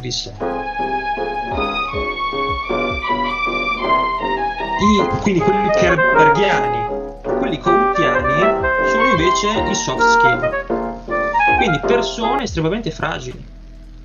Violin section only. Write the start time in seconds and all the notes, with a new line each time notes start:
0.42 G#5
1.57 D#6
1.94 C#6
2.70 D6
3.07 B5
3.27 D6
3.83 C6
4.21 A#5
4.40 G#5
4.60 A#5
4.81 C6
8.99 C#6
9.16 C6
9.57 A#5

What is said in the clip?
di sé. I, quindi quelli kerberghiani, quelli coutiani sono invece i soft skin, quindi persone estremamente fragili,